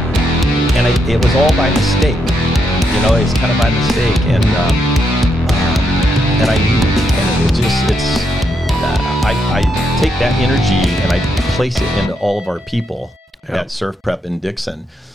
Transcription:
Already playing: fingered electric bass E1, distorted electric guitar E2, string section E3 B3 G4
0.15 fingered electric bass E1, distorted electric guitar E2, kick, china
0.42 fingered electric bass D2, distorted electric guitar D3, kick
0.67 fingered electric bass B1, distorted electric guitar B2, kick, china
0.72 distorted electric guitar B2
0.96 fingered electric bass E1, distorted electric guitar E2, kick
1.23 fingered electric bass E1, distorted electric guitar E2, kick, china
1.49 fingered electric bass F#1, distorted electric guitar F#2, kick
1.75 fingered electric bass G1, distorted electric guitar G2, snare, china
2.02 fingered electric bass E1, distorted electric guitar E2, kick
2.28 fingered electric bass E1, distorted electric guitar E2, kick, china
2.55 fingered electric bass F#1, distorted electric guitar F#2, kick
2.82 fingered electric bass E1, distorted electric guitar E2, kick, crash, china
3.09 fingered electric bass E1, distorted electric guitar E2, kick
3.35 fingered electric bass C2, distorted electric guitar C3, kick, china
3.61 fingered electric bass D2, distorted electric guitar D3, kick
3.88 fingered electric bass F#1, distorted electric guitar F#2, snare, china
4.16 fingered electric bass E1, distorted electric guitar E2, kick
4.42 fingered electric bass E1, distorted electric guitar E2, kick, china
4.68 fingered electric bass D2, distorted electric guitar D3, kick
4.96 fingered electric bass B1, distorted electric guitar B2, kick, china
5.23 fingered electric bass E1, distorted electric guitar E2, kick
5.49 fingered electric bass E1, distorted electric guitar E2, kick, china
5.75 fingered electric bass F#1, distorted electric guitar F#2, kick
6.03 fingered electric bass G1, distorted electric guitar G2, kick
6.16 high tom
6.44 snare
6.54 fingered electric bass A1, distorted electric guitar A2, mid tom
6.80 fingered electric bass G1, distorted electric guitar G2, floor tom
6.96 snare
7.09 fingered electric bass E1, distorted electric guitar E2, kick, crash
7.33 fingered electric bass E1
7.37 distorted electric guitar E2
7.49 kick
7.59 fingered electric bass C2, distorted electric guitar C3, open hi-hat
7.65 lead electric guitar G5
7.89 fingered electric bass D2, distorted electric guitar D3, kick
7.93 lead electric guitar E5
8.13 fingered electric bass F#1, distorted electric guitar F#2, snare, open hi-hat
8.42 fingered electric bass E1, distorted electric guitar E2, kick
8.69 fingered electric bass E1, distorted electric guitar E2, lead electric guitar B5, kick, open hi-hat
8.90 lead electric guitar A5
8.95 fingered electric bass D2, distorted electric guitar D3, lead electric guitar B5, kick
9.23 fingered electric bass B1, distorted electric guitar B2, kick, open hi-hat
9.49 fingered electric bass E1, distorted electric guitar E2, lead electric guitar A5
9.63 kick
9.75 fingered electric bass E1, distorted electric guitar E2, open hi-hat
10.03 fingered electric bass F#1, distorted electric guitar F#2, lead electric guitar G5, kick
10.29 fingered electric bass G1, distorted electric guitar G2, high tom
10.56 lead electric guitar F#5, mid tom
10.81 fingered electric bass A1, distorted electric guitar A2, lead electric guitar E5, kick, snare
10.86 distorted electric guitar A2
10.98 mid tom
11.10 fingered electric bass G1, distorted electric guitar G2, kick
11.24 floor tom
11.37 fingered electric bass E1, distorted electric guitar E2 B2 E3, lead electric guitar E5, kick, snare
11.76 fingered electric bass E1, distorted electric guitar E2 B2 E3, lead electric guitar E5, kick, crash

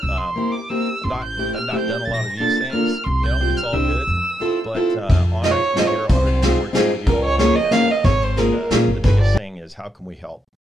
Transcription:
0.02 upright bass C2, violin E6
0.18 violin C6
0.36 steel-string acoustic guitar A#3 C4 E4 G4
0.52 violin D6
0.69 steel-string acoustic guitar A#3 C4 E4 G4, violin E6
1.03 upright bass A1, violin C6
1.21 violin G6
1.38 steel-string acoustic guitar A3 C4 E4 G4
1.56 violin F6
1.71 steel-string acoustic guitar A3 C4 E4 G4, violin E6
1.79 violin G6
2.04 upright bass A#1, violin A6
2.13 violin A#6
2.39 steel-string acoustic guitar A#3 D4 F4 A4, violin A6
2.72 steel-string acoustic guitar A#3 D4 F4 A4, violin F6
3.04 upright bass C2, violin C6
3.23 violin G6
3.40 steel-string acoustic guitar G3 C4 F4 G4
3.57 violin F6
3.72 upright bass C2, steel-string acoustic guitar C4 D4 E4 G4, violin E6
4.07 upright bass F2
4.40 steel-string acoustic guitar C4 E4 F4 A4
4.75 steel-string acoustic guitar C4 E4 F4 A4
5.09 upright bass F2, kick, ride
5.42 steel-string acoustic guitar C4 D#4 F4 G#4, violin D#5, snare, ride
5.51 violin C#5
5.76 steel-string acoustic guitar C4 D#4 F4 G#4, violin D#5, snare, ride
5.87 violin C#5
6.09 upright bass C2, violin C5, kick, ride
6.26 ride
6.42 steel-string acoustic guitar C4 D#4 F4 G#4, snare, ride
6.73 steel-string acoustic guitar C4 D#4 F4 G#4, snare, ride
7.06 upright bass C#2, violin A#4, kick, ride
7.24 violin C#5
7.38 steel-string acoustic guitar A#3 C#4 F4 G#4, violin C#5, snare, ride
7.56 violin D#5
7.71 steel-string acoustic guitar A#3 C#4 F4 G#4, violin F5, snare, ride
7.91 violin D#5
8.04 upright bass G#1, violin C#5, kick, ride
8.21 violin C5, ride
8.36 steel-string acoustic guitar A#3 C#4 F4 G#4, violin A#4, snare, ride
8.70 upright bass A#1, steel-string acoustic guitar A#3 C#4 F4 G#4, snare, ride
8.88 upright bass G#1
9.04 upright bass G1, violin B4, kick, ride
9.22 violin D5
9.34 steel-string acoustic guitar G3

